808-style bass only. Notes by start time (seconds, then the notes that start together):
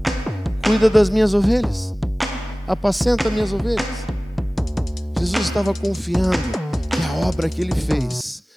0.07 F#1
0.26 F#2
0.46 F#1
0.95 F#1
1.44 F#1
1.64 F#2
1.93 F1
2.03 F#1
3.01 F#1
3.20 F#1
3.40 F#1
3.60 F#1
4.09 F#1
4.38 F#1
4.58 D2
4.77 D2
5.16 D2
6.15 D2
6.34 D2
6.54 D3
6.73 D2
7.22 D2
7.71 B1
7.91 B2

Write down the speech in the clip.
cuida das minhas ovelhas, apacenta minhas ovelhas. Jesus estava confiando que a obra que ele fez